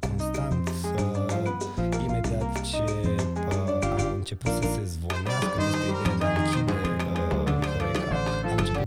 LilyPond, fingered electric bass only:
\new Staff \with { instrumentName = "Fingered electric bass" } { \clef bass \time 4/4 \key c \minor \tempo 4 = 190 c,4. f,4. g,4~ | g,4. bes,,4 bes,,8 c,4~ | c,4. f,4. g,4 | g,,8 g,,8 r4 bes,,8 bes,,8 r4 |
r4. g,4. f,4~ | f,4. f,4. d,4~ | d,4. a,,4. g,,4 | }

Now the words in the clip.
constant, uh, imediat ce uh, a început să se zvonească despre ideea de a închide uh, Horeca, am început